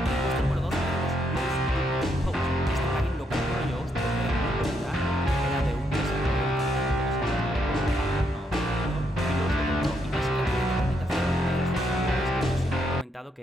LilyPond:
<<
  \new Staff \with { instrumentName = "Overdriven electric guitar" } { \clef bass \time 4/4 \key g \dorian \tempo 4 = 92 <c g c'>8 <fis, cis>8 <f, c f>4 <c g c'>8 <c g c'>8 <fis, cis>8 <f, c f>8 | <c, g, c>8 r8 <ees, bes, ees>8 <c, g,>8 <bes, f bes>8 <g, d g>8 <c, g,>8 <f, c f>8 | <des aes des'>8 <g, d>8 <g, d g>8 <c g c'>4. <bes, f bes>8 <g, d g>8 | <g, d g>8 r8 <bes, f bes>8 <g, d>8 <f, c f>8 <d a d'>8 <g, d>8 <c g c'>8 |
<b, fis b>8 <f, c>8 <f, c f>4 <b, fis b>8 <c g c'>8 <f, c>8 <f, c f>8 | }
  \new Staff \with { instrumentName = "Picked electric bass" } { \clef bass \time 4/4 \key g \dorian c,8 f,,8 f,,4 c,8 c,8 f,,8 f,,8 | c,,8 r8 ees,,8 c,,8 bes,,8 g,,8 c,,8 f,,8 | des,8 g,,8 g,,8 c,4. bes,,8 g,,8 | g,,8 r8 bes,,8 g,,8 f,,8 d,8 g,,8 c,8 |
b,,8 f,,8 f,,4 b,,8 c,8 f,,8 f,,8 | }
  \new DrumStaff \with { instrumentName = "Drums" } \drummode { \time 4/4 <hho bd>8 bd8 <hho sn>4 hho8 bd8 <hho sn>4 | <hho bd>8 bd8 <hho sn>4 hho8 bd8 <hho sn>4 | <hho bd>8 <bd sn>8 <hho sn>8 bd8 hho8 bd8 sn16 toml16 bd16 sn16 | <hho bd>8 bd8 <hho sn>4 hho8 bd8 <hho sn>4 |
<hho bd>8 bd8 <hho sn>4 hho8 bd8 <hho sn>4 | }
>>